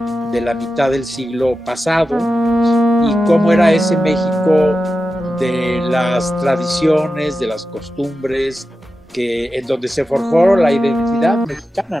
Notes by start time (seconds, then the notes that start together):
Already playing: A#3
2.11 B3
2.19 A#3
3.09 G#3
3.73 F#3
5.12 F#3
5.21 F3
10.07 A#3